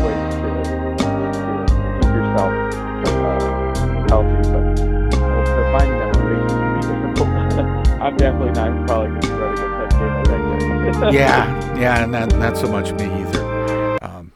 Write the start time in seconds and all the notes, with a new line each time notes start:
Already playing: D#2 D#3 C4 G4 A#4 C5 D#5 F5 A#5
0.00 D#5
0.31 closed hi-hat
0.64 closed hi-hat
0.98 G1 G2 A#3 C#4 G4 A#4 D#5, cross-stick, closed hi-hat
1.33 closed hi-hat
1.67 G1 C5, kick, closed hi-hat
2.00 G#1 G#2 G#3 C4 A#4 C5 G5 A#5, kick, closed hi-hat
2.04 D#4 G4 A#4
2.38 closed hi-hat
2.72 G#4, closed hi-hat
3.01 C3 G3 C4 A#4 E5 C6
3.05 C2 A#3 E4 G4 A#4, cross-stick, closed hi-hat
3.40 closed hi-hat
3.75 E1, closed hi-hat
4.04 G#3 D#4 F5
4.08 F1 F4 G#4, kick, closed hi-hat
4.43 closed hi-hat
4.77 closed hi-hat
5.11 C2 D#4 G#4 C5, cross-stick, closed hi-hat
5.46 closed hi-hat
5.79 A1, kick, closed hi-hat
6.10 A#1 A#2 G#3 C4 D#4 F4 A#4 C5 F5 A#5, kick, closed hi-hat
6.15 D4 A#4
6.21 D#4
6.49 closed hi-hat
6.81 G4, closed hi-hat
7.16 F1 C4 D#4 G#4, cross-stick, closed hi-hat
7.50 closed hi-hat
7.85 D2, kick, closed hi-hat
8.16 D#2 D#3 G3 D4 D5 F5 G5, kick, closed hi-hat
8.20 F4 D5
8.55 closed hi-hat
8.88 closed hi-hat
9.22 G1 A#3 D4 G4, cross-stick, closed hi-hat
9.56 closed hi-hat
9.91 C#2 C5, kick, closed hi-hat
10.22 D2 D3 G#3 D4 A#4 F5 D6, kick, closed hi-hat
10.26 F4 A#4
10.60 closed hi-hat
10.93 G#4, closed hi-hat
11.27 F1 A#3 G4, cross-stick, closed hi-hat
11.61 closed hi-hat
11.96 E2, closed hi-hat
12.28 F2 G3 D#4 A4 D5 G5, kick, closed hi-hat
12.32 D#4 A4
12.65 closed hi-hat
12.99 closed hi-hat
13.33 A1 D#4 A4 C5, cross-stick, closed hi-hat
13.68 closed hi-hat